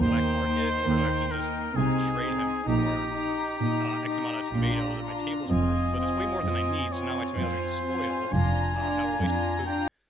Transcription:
0.01 0.75 D#2 soft
0.01 0.43 A#3 soft
0.01 0.44 D#4 soft
0.01 1.33 C5 medium
0.01 0.44 G5 soft
0.45 0.87 A#3 soft
0.45 0.86 D#4 soft
0.45 0.88 G5 soft
0.87 1.63 D#2 soft
0.87 1.30 A#3 soft
0.87 1.29 D#4 soft
0.87 1.31 G5 soft
1.30 1.75 A#3 soft
1.30 1.74 D#4 soft
1.30 1.78 A#4 medium
1.30 1.75 G5 soft
1.75 2.54 C2 soft
1.75 2.54 C3 soft
1.75 2.19 C4 soft
1.75 2.19 D#4 soft
1.75 2.68 G#4 soft
1.75 2.21 G#5 soft
2.20 2.66 C4 soft
2.20 2.66 D#4 soft
2.20 2.67 G#5 soft
2.67 3.48 A#1 soft
2.67 3.47 A#2 soft
2.67 3.13 D#4 soft
2.67 4.99 G4 soft
2.67 3.14 A#5 soft
3.14 3.60 D#4 soft
3.14 3.60 A#5 soft
3.61 4.42 A#2 soft
3.61 4.05 D#4 soft
3.61 4.07 D#4 soft
3.61 4.07 A#5 soft
4.06 4.53 D#4 soft
4.06 4.54 D#4 soft
4.06 4.54 A#5 soft
4.54 5.37 A#1 soft
4.54 5.38 A#2 soft
4.54 5.02 D4 soft
4.54 5.01 F4 soft
4.54 5.03 A#5 soft
5.03 5.50 D4 soft
5.03 5.49 F4 soft
5.03 5.50 A#5 soft
5.50 6.31 F1 soft
5.50 6.31 F2 soft
5.50 5.96 C4 soft
5.50 5.97 F4 soft
5.50 6.93 D#5 soft
5.50 5.97 G#5 soft
5.98 6.44 C4 soft
5.98 6.44 F4 soft
5.98 6.44 G#5 soft
6.44 7.24 F2 soft
6.44 6.90 C4 soft
6.44 6.90 F4 soft
6.44 6.91 G#5 soft
6.91 7.35 C4 soft
6.91 7.36 F4 soft
6.91 7.38 C#5 soft
6.91 7.38 G#5 soft
7.36 8.20 F2 soft
7.36 7.83 C4 soft
7.36 7.84 F4 soft
7.36 8.34 C5 soft
7.40 7.86 G#5 soft
7.84 8.32 C4 soft
7.84 8.32 F4 soft
7.88 8.34 G#5 soft
8.32 9.10 F1 soft
8.32 9.09 F2 soft
8.32 8.76 D4 soft
8.32 8.77 F4 soft
8.32 9.65 G#5 medium
8.32 8.78 A#5 soft
8.77 9.21 D4 soft
8.77 9.21 F4 soft
8.77 9.22 A#5 soft
9.22 9.88 F2 soft
9.22 9.64 D4 soft
9.22 9.66 F4 soft
9.22 9.66 A#5 soft
9.65 9.88 D4 soft
9.65 9.88 F4 soft
9.65 9.88 G5 soft
9.65 9.88 A#5 soft

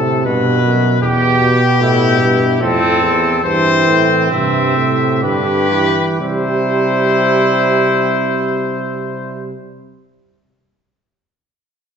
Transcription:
0.00 0.24 A2 medium
0.00 0.27 C3 loud
0.00 0.24 A4 medium
0.25 0.62 G2 medium
0.25 1.03 B2 loud
0.25 1.01 B4 loud
0.63 1.02 F#2 medium
1.02 1.40 E2 medium
1.02 2.63 B2 loud
1.02 2.58 G4 loud
1.02 1.78 G4 loud
1.41 1.80 B2 medium
1.81 2.22 A2 loud
1.81 2.60 E4 loud
2.21 2.61 G2 medium
2.61 3.04 F2 loud
2.61 3.15 A2 medium
2.61 3.43 C4 loud
2.61 3.43 A4 loud
3.02 3.43 E2 medium
3.44 3.86 G2 medium
3.44 4.28 E3 loud
3.44 5.19 C4 loud
3.44 4.30 C5 loud
3.86 4.30 A2 medium
4.31 4.76 G2 medium
4.31 5.22 C3 loud
4.31 5.21 E5 medium
4.77 5.24 A2 medium
5.22 6.03 G2 loud
5.22 5.70 D3 medium
5.22 6.18 G4 loud
5.22 6.04 B4 loud
5.71 6.20 E3 medium
6.20 9.56 C3 medium
6.20 9.56 G3 loud
6.20 9.57 E4 loud
6.20 9.57 C5 loud

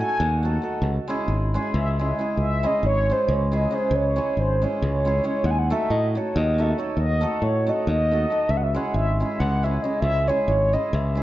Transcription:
0.00 0.16 A3 medium
0.00 0.16 D#4 soft
0.00 0.16 F#4 medium
0.00 0.17 A4 medium
0.00 0.35 G#5 loud
0.20 0.57 D#2 loud
0.35 0.41 G#5 medium
0.40 0.59 A3 medium
0.40 1.07 F#5 medium
0.44 0.60 D#4 medium
0.44 0.60 F#4 soft
0.44 0.60 A4 medium
0.62 0.78 A3 medium
0.62 0.79 D#4 soft
0.62 0.79 F#4 soft
0.62 0.79 A4 medium
0.82 0.98 C#2 loud
1.08 1.53 G#3 medium
1.08 1.25 C#4 medium
1.08 1.25 E4 medium
1.08 1.26 G#4 medium
1.28 1.56 G#1 medium
1.54 1.98 G#3 medium
1.54 1.71 C#4 medium
1.54 1.71 E4 medium
1.54 1.71 G#4 medium
1.73 2.11 C#2 loud
1.73 1.95 E5 loud
1.99 2.17 G#3 medium
1.99 2.15 C#4 soft
1.99 2.15 E4 soft
1.99 2.15 G#4 medium
1.99 2.17 E5 medium
2.19 2.42 G#3 soft
2.19 2.34 C#4 soft
2.19 2.34 E4 medium
2.19 2.35 G#4 medium
2.37 2.65 C#2 medium
2.37 2.68 E5 loud
2.63 3.08 G#3 medium
2.63 2.79 C#4 medium
2.63 2.79 E4 medium
2.63 2.80 G#4 medium
2.63 2.85 D#5 loud
2.83 3.10 G#1 medium
2.83 3.14 C#5 loud
3.10 3.50 G#3 medium
3.10 3.26 C#4 soft
3.10 3.26 E4 medium
3.10 3.26 G#4 medium
3.10 3.34 C5 loud
3.28 3.66 C#2 loud
3.28 3.54 C#5 medium
3.52 3.69 G#3 medium
3.52 3.67 C#4 soft
3.52 3.67 E4 medium
3.52 3.68 G#4 medium
3.56 3.76 D#5 medium
3.71 4.15 G#3 medium
3.71 3.86 C#4 medium
3.71 3.87 E4 medium
3.71 3.87 G#4 medium
3.71 3.96 C5 medium
3.91 4.18 C#2 loud
3.91 4.41 C#5 loud
4.16 4.60 G#3 medium
4.16 4.32 C#4 medium
4.16 4.33 E4 medium
4.16 4.33 G#4 medium
4.37 4.64 G#1 medium
4.37 4.65 C5 loud
4.62 5.04 G#3 medium
4.62 4.78 C#4 medium
4.62 4.79 E4 soft
4.62 4.79 G#4 medium
4.62 4.83 C#5 medium
4.82 5.19 C#2 loud
4.82 5.47 C#5 loud
5.05 5.22 G#3 medium
5.05 5.21 C#4 soft
5.05 5.21 E4 medium
5.05 5.22 G#4 medium
5.24 5.49 G#3 medium
5.24 5.40 C#4 medium
5.24 5.40 E4 medium
5.24 5.40 G#4 medium
5.44 5.71 D#2 loud
5.44 5.52 F#5 loud
5.51 5.60 G#5 loud
5.59 5.74 F#5 loud
5.70 5.86 A3 medium
5.70 5.86 D#4 medium
5.70 5.86 F#4 medium
5.70 5.87 A4 medium
5.70 5.92 E5 loud
5.90 6.17 A2 medium
5.90 6.18 D#5 loud
6.15 6.31 A3 medium
6.15 6.31 D#4 medium
6.15 6.32 F#4 medium
6.15 6.32 A4 medium
6.15 6.38 C#5 medium
6.36 6.72 D#2 loud
6.36 6.62 D#5 loud
6.58 6.74 A3 medium
6.58 6.74 D#4 medium
6.58 6.74 F#4 medium
6.58 6.74 A4 medium
6.58 6.65 E5 medium
6.64 6.71 D#5 medium
6.70 6.80 E5 medium
6.78 6.93 A3 soft
6.78 6.93 D#4 medium
6.78 6.93 F#4 medium
6.78 6.94 A4 medium
6.78 6.96 C#5 medium
6.97 7.24 D#2 medium
6.97 7.39 D#5 loud
7.21 7.38 A3 medium
7.21 7.38 D#4 medium
7.21 7.38 F#4 medium
7.21 7.39 A4 medium
7.42 7.69 A2 medium
7.42 7.71 C#5 loud
7.67 7.83 A3 medium
7.67 7.83 D#4 medium
7.67 7.84 F#4 soft
7.67 7.84 A4 medium
7.67 7.89 D#5 medium
7.87 8.24 D#2 loud
7.87 8.52 D#5 loud
8.11 8.26 A3 medium
8.11 8.27 D#4 soft
8.11 8.27 F#4 medium
8.11 8.27 A4 medium
8.30 8.45 A3 soft
8.30 8.46 D#4 soft
8.30 8.46 F#4 medium
8.30 8.46 A4 medium
8.49 8.77 C#2 loud
8.49 8.59 E5 loud
8.57 8.65 F#5 medium
8.63 8.78 E5 loud
8.74 9.19 G#3 medium
8.74 8.91 C#4 medium
8.74 8.92 E4 medium
8.74 8.92 G#4 medium
8.74 8.95 F#5 loud
8.94 9.22 G#1 medium
8.94 9.19 E5 loud
9.20 9.62 G#3 medium
9.20 9.37 C#4 soft
9.20 9.37 E4 medium
9.20 9.37 G#4 medium
9.20 9.41 E5 loud
9.40 9.77 C#2 loud
9.40 9.65 F#5 loud
9.63 9.83 G#3 medium
9.63 9.79 C#4 medium
9.63 9.80 E4 medium
9.63 9.80 G#4 medium
9.63 9.84 E5 loud
9.82 10.26 G#3 medium
9.82 9.99 C#4 medium
9.82 9.99 E4 medium
9.82 9.99 G#4 medium
9.82 10.00 D#5 medium
10.00 10.30 C#2 loud
10.00 10.29 E5 loud
10.28 10.72 G#3 medium
10.28 10.44 C#4 medium
10.28 10.44 E4 medium
10.28 10.44 G#4 medium
10.28 10.47 C#5 loud
10.48 10.75 G#1 medium
10.48 10.75 C#5 loud
10.73 11.14 G#3 medium
10.73 10.90 C#4 medium
10.73 10.89 E4 medium
10.73 10.90 G#4 medium
10.73 10.96 D#5 medium
10.93 11.22 C#2 loud
10.93 11.22 E5 loud
11.15 11.22 G#3 medium
11.15 11.22 C#4 soft
11.15 11.22 E4 medium
11.15 11.22 G#4 medium

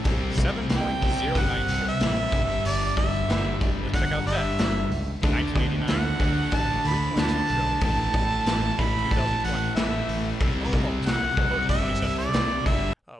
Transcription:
0.04 0.28 C2 medium
0.04 1.00 C3 medium
0.04 1.03 G3 medium
0.04 1.00 C4 medium
0.04 kick medium
0.04 open hi-hat medium
0.37 0.61 C2 medium
0.37 kick medium
0.37 open hi-hat soft
0.69 0.93 C2 medium
0.69 snare medium
0.69 open hi-hat medium
0.77 1.41 G5 medium
1.01 1.26 C2 medium
1.01 1.97 C3 medium
1.01 1.98 G3 medium
1.01 1.97 C4 medium
1.01 kick medium
1.01 open hi-hat soft
1.35 1.59 G1 medium
1.35 1.85 F#5 medium
1.35 kick medium
1.35 open hi-hat medium
1.68 1.91 C2 medium
1.68 open hi-hat soft
1.88 2.63 E5 medium
1.98 2.24 A1 medium
1.98 2.29 C3 medium
1.98 2.30 G3 medium
1.98 2.31 C4 medium
1.98 snare medium
1.98 open hi-hat medium
2.31 2.56 G1 medium
2.31 3.27 G2 medium
2.31 3.28 D3 medium
2.31 3.28 G3 medium
2.31 kick medium
2.31 open hi-hat soft
2.65 2.89 G1 medium
2.65 2.95 D5 medium
2.65 open hi-hat medium
2.97 3.20 G1 medium
2.97 3.58 E5 medium
2.97 kick medium
2.97 open hi-hat soft
3.28 3.53 G1 medium
3.28 4.24 G2 medium
3.28 4.24 D3 medium
3.28 4.24 G3 medium
3.28 snare medium
3.28 open hi-hat medium
3.61 3.85 G1 medium
3.61 kick medium
3.61 open hi-hat soft
3.94 4.17 G1 medium
3.94 4.24 F#5 medium
3.94 kick medium
3.94 open hi-hat medium
4.25 4.49 G1 medium
4.25 4.90 G2 medium
4.25 4.89 D3 medium
4.25 4.88 G3 medium
4.25 4.87 E5 medium
4.25 open hi-hat soft
4.58 4.82 G1 medium
4.58 snare medium
4.58 open hi-hat soft
4.91 5.14 C#2 medium
4.91 open hi-hat soft
5.22 5.47 D2 medium
5.22 6.18 D3 medium
5.22 6.21 A3 medium
5.22 6.18 D4 medium
5.22 kick loud
5.22 open hi-hat medium
5.55 5.79 D2 medium
5.55 kick medium
5.55 open hi-hat soft
5.88 6.11 D2 medium
5.88 6.50 F#5 medium
5.88 snare medium
5.88 open hi-hat medium
6.19 6.44 D2 medium
6.19 7.16 D3 medium
6.19 7.16 A3 medium
6.19 7.15 D4 medium
6.19 kick medium
6.19 open hi-hat soft
6.51 6.76 A1 medium
6.51 6.83 A5 medium
6.51 kick medium
6.51 open hi-hat medium
6.85 7.08 D2 medium
6.85 7.22 B5 medium
6.85 open hi-hat soft
7.16 7.40 D2 medium
7.16 7.80 D3 medium
7.16 7.80 A3 medium
7.16 7.81 D4 medium
7.16 snare medium
7.16 open hi-hat medium
7.20 7.83 A5 medium
7.49 7.73 B1 medium
7.49 open hi-hat soft
7.81 8.05 A1 medium
7.81 8.77 A2 medium
7.81 8.81 E3 medium
7.81 8.78 A3 medium
7.81 8.81 A5 medium
7.81 kick loud
7.81 open hi-hat medium
8.14 8.38 A1 medium
8.14 kick medium
8.14 open hi-hat soft
8.46 8.70 A1 medium
8.46 snare medium
8.46 open hi-hat medium
8.79 9.03 A1 medium
8.79 9.75 E3 medium
8.79 9.75 A3 medium
8.79 9.14 B5 medium
8.79 kick medium
8.79 open hi-hat soft
8.83 9.75 A2 medium
9.11 9.35 A1 medium
9.11 9.44 A5 medium
9.11 kick medium
9.11 open hi-hat medium
9.44 9.67 A1 medium
9.44 9.74 F#5 medium
9.44 open hi-hat soft
9.75 10.00 A1 medium
9.75 10.39 A2 medium
9.75 10.40 E3 medium
9.75 10.40 A3 medium
9.75 10.21 E5 medium
9.75 snare medium
9.75 open hi-hat medium
10.08 10.32 A1 medium
10.08 open hi-hat soft
10.40 10.64 C2 medium
10.40 11.35 C3 medium
10.40 11.38 G3 medium
10.40 11.36 C4 medium
10.40 kick medium
10.40 open hi-hat medium
10.73 10.96 C2 medium
10.73 kick medium
10.73 open hi-hat soft
11.05 11.29 C2 medium
11.05 11.66 F#5 medium
11.05 snare medium
11.05 open hi-hat medium
11.37 11.61 C2 medium
11.37 12.33 C3 medium
11.37 12.33 G3 medium
11.37 12.32 C4 medium
11.37 kick medium
11.37 open hi-hat soft
11.69 11.93 G1 medium
11.69 12.15 E5 medium
11.69 kick medium
11.69 open hi-hat medium
12.01 12.26 C2 medium
12.01 open hi-hat soft
12.18 12.63 D5 medium
12.33 12.57 C2 medium
12.33 12.65 C3 medium
12.33 12.66 G3 medium
12.33 12.66 C4 medium
12.33 snare medium
12.33 open hi-hat medium
12.66 12.90 G1 medium
12.66 12.93 G2 medium
12.66 12.93 D3 medium
12.66 12.93 G3 medium
12.66 12.93 E5 medium
12.66 kick medium
12.66 open hi-hat soft

